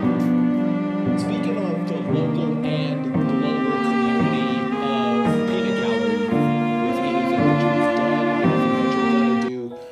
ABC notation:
X:1
M:3/4
L:1/8
Q:1/4=57
K:Eb
V:1 name="Cello"
D4- D z | G3 A B2 | F4 G2 |]
V:2 name="Cello"
=B, G,3 _B, C | C B, C B, G, A, | B, C D2 C B, |]
V:3 name="Cello"
F, F,2 F, E, E, | B, B,2 B,2 B, | z B,2 B, B, B, |]
V:4 name="Cello" clef=bass
=B,,2 B,,2 C,2 | E,2 E,2 E,2 | D,2 D,2 E,2 |]